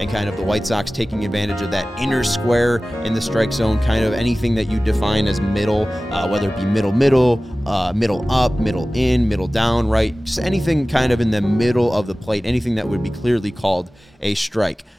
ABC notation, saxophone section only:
X:1
M:4/4
L:1/8
Q:"Swing" 1/4=169
K:Db
V:1 name="Saxophone section"
[=A,DFc] [=G,DFB]2 z4 z | [EAcf] [Fcea]2 [EAcf]3 z [CFAe] | [B,EGd]2 [DGBe] [CGAe]4 z | z2 [A,DFB]2 [B,FAd] [B,FAd]2 [A,DFB] |
[_CEGd] [CFAe] [EA_cf] [CFAe] [B,FA=d]3 z | z8 | z8 | z8 |
z8 | z8 |]